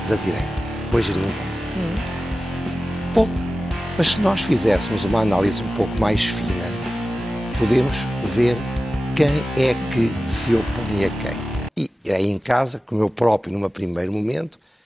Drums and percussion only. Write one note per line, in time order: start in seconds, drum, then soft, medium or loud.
0.40 kick medium
0.57 kick loud
0.57 china medium
0.92 kick medium
1.28 snare loud
1.28 china medium
1.97 kick loud
1.97 china medium
2.32 kick medium
2.66 snare loud
2.66 china medium
3.19 kick medium
3.36 kick loud
3.36 china medium
3.71 kick medium
4.06 snare loud
4.06 china medium
4.75 kick loud
4.75 china medium
5.10 kick medium
5.45 snare loud
5.45 china medium
5.98 kick medium
6.15 kick loud
6.15 china medium
6.50 kick loud
6.85 snare loud
6.85 china medium
7.55 kick loud
7.55 china medium
7.89 kick medium
8.25 snare loud
8.25 china medium
8.77 kick medium
8.94 kick loud
8.94 china medium
9.29 kick medium
9.65 snare medium
9.81 high tom medium
9.99 mid tom medium
10.16 floor tom loud
10.33 kick loud
10.33 crash loud
10.33 china medium
10.68 kick medium
11.03 snare loud
11.03 china medium
11.55 kick medium